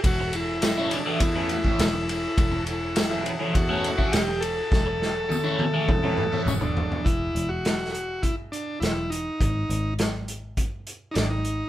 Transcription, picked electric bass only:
X:1
M:4/4
L:1/8
Q:1/4=103
K:Amix
V:1 name="Picked electric bass" clef=bass
E,,,4 E,,2 E,,,2 | E,,,4 E,,2 E,,,2 | E,,,4 E,,2 E,,,2 | E,,, E,,,4 z E,,,2 |
^G,,, G,,,4 z G,,,2 |]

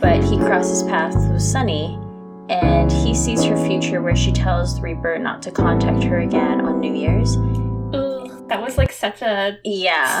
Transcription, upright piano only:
X:1
M:4/4
L:1/8
Q:"Swing 16ths" 1/4=81
K:F#dor
V:1 name="Upright piano"
[F,A,CEG] [F,A,CEG]3 z3 [E,B,CDG]- | [E,B,CDG] [E,B,CDG]3 z3 [=G,B,=CEA]- | [=G,B,=CEA] [G,B,CEB]3 z4 |]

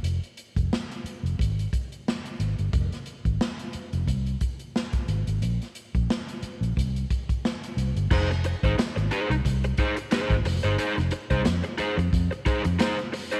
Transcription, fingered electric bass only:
X:1
M:4/4
L:1/16
Q:"Swing 16ths" 1/4=89
K:Fm
V:1 name="Fingered electric bass" clef=bass
F,,, z2 F,,, z3 F,,, A,,,2 z4 A,,, G,,, | F,,, z2 A,,, z3 F,,, C,,2 z4 A,,, A,,, | B,,, z2 B,,, z3 B,,, C,,2 z4 C,, G,,, | F,,,3 A,,, z A,,, z C,, C,,2 z3 A,,, F,,, G,,, |
z F,,, z C,, F,, z2 F,, F,, z2 F,, z4 |]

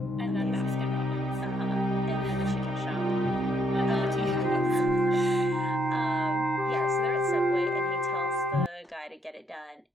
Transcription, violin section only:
X:1
M:6/8
L:1/8
Q:3/8=56
K:Cphr
V:1 name="Violin section"
z [Gg]3 [Gg]2- | [Gg] [Gg]3 [Gg]2 | z6 | z6 |]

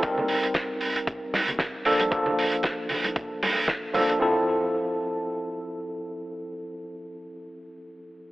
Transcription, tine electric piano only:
X:1
M:4/4
L:1/8
Q:"Swing 16ths" 1/4=115
K:F
V:1 name="Tine electric piano"
[G,C_EB]6- [G,CEB] [F,B,DA] | [F,B,DA]6- [F,B,DA] [F,B,DA] | [F,CEA]8- | [F,CEA]8 |]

